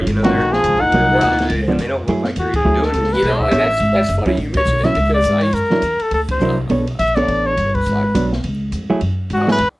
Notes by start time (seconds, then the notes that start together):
0.07 G#1, kick, hi-hat pedal, ride
0.23 D#3 F#3 C#4 F4 F#4, snare, ride
0.35 A#1
0.53 F3 G#4, snare
0.64 C#2, kick, hi-hat pedal, ride
0.74 A#1
0.81 F#1 D#4 F#5
0.92 C2 F#3 A#3 D#4, kick, ride
1.21 D2, kick, hi-hat pedal, ride
1.31 snare
1.38 snare, ride
1.50 C#2, kick, ride
1.68 F3 B3 D4
1.79 F2, kick, hi-hat pedal, ride
2.07 F#2 F#3 A3 E4 G#4, kick, ride
2.25 snare
2.36 E2 F#4, kick, hi-hat pedal, ride
2.54 G#4, kick, ride
2.65 D2 F#3 A3 E4 G#4
2.82 A4, snare
2.93 C#2, kick, hi-hat pedal, ride
3.04 snare
3.13 B4, snare
3.22 B1, kick, snare, ride
3.40 E5, kick
3.51 A1 B3 D4 A4 C#5, hi-hat pedal, ride
3.80 G#1, kick, ride
4.08 F#1, kick, hi-hat pedal, ride
4.25 F#3 C#4 E4, muted upright bass stroke, kick, ride
4.37 A1, kick, ride
4.54 C#5, kick, ride
4.65 B1, hi-hat pedal
4.83 F#3 C#4 E4 E5, snare
4.95 C#2, kick, ride
5.14 D5
5.24 G#2, kick, hi-hat pedal, ride
5.41 C#5, ride
5.52 F#2 A#4, kick, ride
5.70 F#3 D4 E4 A#4, snare
5.82 E2, kick, hi-hat pedal, ride
5.99 A4, muted upright bass stroke, ride
6.11 D2 A4, kick, ride
6.29 C5, kick, ride
6.40 C2 F#3 D4 E4 A#4, hi-hat pedal
6.70 B1 B3 D4 A4 C#5, kick, ride
6.87 ride
6.99 A#1 E5, kick, hi-hat pedal, ride
7.15 B3 D4 A4 C#5 D5, ride
7.28 A1, kick, ride
7.46 C#5
7.57 G1, kick, hi-hat pedal, ride
7.75 B4, kick, ride
7.86 G#1, kick, ride
8.15 B1 F#3 B3 D4, kick, hi-hat pedal, ride
8.33 snare
8.44 C#2, kick, ride
8.72 F2, kick, hi-hat pedal, ride
8.90 F#3 A3 E4 G#4, muted upright bass stroke
9.01 F#2, kick, ride
9.30 G#2 F#4, kick, hi-hat pedal, ride
9.48 F#3 A3 E4 G#4, snare
9.52 B4
9.58 E2, kick, ride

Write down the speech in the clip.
You know, they're Well- and they don't look like they're even doing anything. You know, and that's that's funny you mentioned it because I used I don't know who I was talking to, but it's like I was